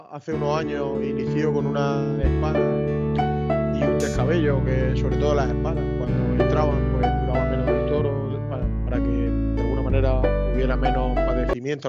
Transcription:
0.31 2.22 D2 soft
0.31 0.62 D3 soft
0.31 0.94 A3 soft
0.31 1.90 E4 soft
0.31 2.21 F#4 soft
0.63 1.26 D3 soft
0.95 1.58 A3 soft
1.27 2.23 D3 soft
1.60 2.20 A3 soft
1.92 2.20 E4 soft
2.23 4.11 D2 medium
2.23 4.15 D2 medium
2.23 2.54 D3 soft
2.23 2.87 A3 soft
2.23 3.49 E4 soft
2.23 3.20 F#4 soft
2.55 4.15 D3 soft
2.55 3.48 F#4 soft
2.55 3.48 A4 soft
2.55 3.15 D5 medium
2.88 4.11 A3 soft
3.18 3.82 F#4 medium
3.18 3.52 F#5 medium
3.50 3.82 E4 soft
3.50 3.83 E5 medium
3.82 4.00 E4 medium
3.82 5.69 D5 medium
3.86 5.72 F#4 soft
3.86 5.72 A4 soft
4.00 4.15 F#4 soft
4.15 6.02 B1 medium
4.15 4.47 B2 medium
4.15 4.47 D3 soft
4.15 4.79 A3 soft
4.15 5.44 D4 soft
4.19 5.11 F#4 medium
4.48 6.07 D3 soft
4.80 6.03 A3 soft
5.12 5.77 F#4 medium
5.44 6.03 D4 soft
5.77 6.03 F#4 medium
6.06 7.93 B1 medium
6.06 6.38 B2 medium
6.06 6.36 D3 soft
6.06 6.70 G3 soft
6.06 7.33 B3 soft
6.38 8.29 D3 soft
6.38 7.30 F#4 soft
6.38 7.30 G4 soft
6.38 7.04 D5 medium
6.71 7.98 G3 soft
7.03 7.35 F#5 medium
7.34 7.97 B3 soft
7.34 7.67 E5 medium
7.67 7.94 F#4 soft
7.67 9.54 F#4 soft
7.67 9.54 A4 soft
7.67 8.58 D5 medium
7.98 8.60 A1 medium
7.98 8.29 A2 medium
8.30 8.62 D3 soft
8.62 9.87 A1 medium
8.62 9.89 A2 medium
8.95 9.86 C#4 medium
9.27 10.25 E4 soft
9.57 9.85 A4 medium
9.89 11.53 G1 medium
9.89 11.53 G2 soft
10.22 11.53 D3 soft
10.22 11.14 B4 medium
10.22 10.88 D5 medium
10.54 11.53 B3 soft
10.84 11.48 G4 medium
10.84 11.18 F#5 medium
11.16 11.53 E4 soft
11.16 11.49 E5 medium
11.49 11.53 G4 medium
11.49 11.53 C#5 medium

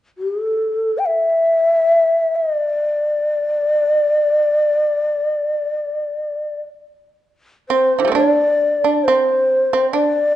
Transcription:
0.18 0.41 G4 medium
0.41 1.00 A4 medium
0.98 1.07 G5 soft
1.06 2.37 E5 medium
2.35 2.54 D#5 medium
2.54 6.61 D5 medium
7.69 8.11 C4 medium
7.69 8.12 C5 medium
7.99 8.04 D3 soft
7.99 8.15 E3 soft
8.05 8.19 G3 soft
8.05 8.22 A3 soft
8.12 8.15 C4 soft
8.12 8.79 D4 medium
8.12 9.06 D5 medium
8.84 9.05 D4 medium
9.04 9.69 C4 medium
9.04 9.91 C5 medium
9.73 9.93 C4 medium
9.92 10.36 D4 medium
9.92 10.36 D5 medium

